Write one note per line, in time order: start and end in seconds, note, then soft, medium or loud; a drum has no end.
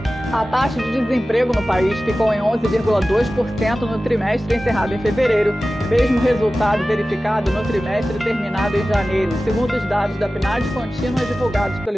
0.00 2.99 D#3 soft
0.00 8.91 C4 soft
0.00 1.89 D#4 soft
0.00 5.94 D#4 medium
0.00 1.16 G4 medium
0.00 0.79 C5 medium
0.05 2.98 D#2 medium
0.05 1.91 D#3 medium
0.05 3.00 A#3 soft
0.05 0.79 D#5 medium
0.05 0.79 G5 medium
0.05 kick medium
0.05 floor tom medium
0.24 floor tom medium
0.61 floor tom medium
0.79 2.26 C5 medium
0.79 1.54 C5 medium
0.79 1.50 D#5 medium
1.16 2.64 G4 medium
1.53 3.01 A#3 medium
1.53 1.92 A#4 medium
1.53 1.91 A#4 medium
1.53 kick medium
1.53 floor tom medium
1.53 mid tom medium
1.73 floor tom medium
1.90 3.04 G3 medium
1.90 2.65 C5 medium
1.90 3.02 D#5 medium
2.09 floor tom medium
2.27 3.75 C5 medium
2.64 3.04 G4 medium
2.64 3.39 D6 medium
2.64 floor tom medium
2.84 mid tom medium
3.01 5.95 G#1 medium
3.01 11.86 D#3 soft
3.01 4.49 G#3 medium
3.01 5.95 G#3 soft
3.01 4.46 G#5 medium
3.01 kick medium
3.01 floor tom medium
3.21 floor tom medium
3.40 4.14 C5 medium
3.58 floor tom medium
3.76 5.23 C5 medium
4.50 5.98 G#3 medium
4.50 5.25 C5 medium
4.50 5.25 G5 medium
4.50 kick medium
4.50 floor tom medium
4.50 mid tom medium
4.69 floor tom medium
4.87 7.83 D#4 medium
5.06 floor tom medium
5.24 6.73 C5 medium
5.24 5.97 D#5 medium
5.24 5.62 F5 medium
5.61 7.09 G4 medium
5.61 5.97 D#5 medium
5.61 floor tom medium
5.80 mid tom medium
5.97 8.91 D#2 medium
5.97 7.84 D#3 medium
5.97 8.92 A#3 soft
5.97 11.86 G4 medium
5.97 6.73 D#5 medium
5.97 6.69 D#5 medium
5.97 kick medium
5.97 floor tom medium
6.17 floor tom medium
6.54 floor tom medium
6.73 7.47 C5 medium
6.73 8.20 C5 medium
6.73 7.43 D5 medium
7.09 8.58 G4 medium
7.46 8.94 A#3 medium
7.46 7.84 A#4 medium
7.46 8.17 C5 medium
7.46 kick medium
7.46 floor tom medium
7.46 mid tom medium
7.65 floor tom medium
7.84 8.98 G3 medium
7.84 8.58 C5 medium
8.02 floor tom medium
8.20 9.69 C5 medium
8.20 8.58 F5 medium
8.57 8.98 G4 medium
8.57 8.93 D#5 medium
8.57 9.32 D6 medium
8.57 floor tom medium
8.75 mid tom medium
8.93 11.86 G#1 medium
8.93 11.86 G#3 soft
8.93 10.42 G#3 medium
8.93 11.86 C4 soft
8.93 9.65 C5 medium
8.93 kick medium
8.93 floor tom medium
9.31 10.06 C5 medium
9.31 floor tom medium
9.50 floor tom medium
9.69 11.17 C5 medium
9.69 10.39 F5 medium
10.06 11.53 G4 medium
10.42 11.86 G#3 medium
10.42 11.17 C5 medium
10.42 11.17 D#5 medium
10.42 kick medium
10.42 floor tom medium
10.61 floor tom medium
10.79 11.86 D#4 medium
10.98 floor tom medium
11.17 11.86 C5 medium
11.17 11.86 D#5 medium
11.17 11.55 D#5 medium
11.17 snare medium
11.17 mid tom medium
11.53 11.86 G4 medium
11.53 11.86 F5 medium
11.53 kick medium
11.53 floor tom medium
11.53 mid tom medium